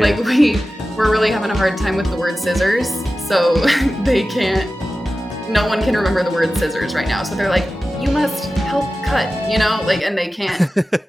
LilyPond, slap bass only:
\new Staff \with { instrumentName = "Slap bass" } { \clef bass \time 4/4 \key b \major \tempo 4 = 120 b,,16 r8 dis,16 r8 ais,,8 b,,8 r4 dis,8 | e,16 r8 fis,16 r8 e,8 cis,8 r8 cis16 r16 cis,16 ais,,16 | b,,16 r8 dis,16 r8 ais,,8 b,,8 r4 dis,8 | e,16 r8 fis,16 r8 e,8 cis,16 gis,,16 b,,16 e,,16 fis,,16 fis,,16 ais,,16 eis,,16 |
fis,,8 r16 fis,,16 a,,8 r8 gis,,8 fis,,8 fis,16 r16 gis,,16 eis,,16 | }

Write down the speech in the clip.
like we we're really having a hard time with the word scissors so they can't no one can remember the word scissors right now so they're like you must help cut, you know, like, and they can't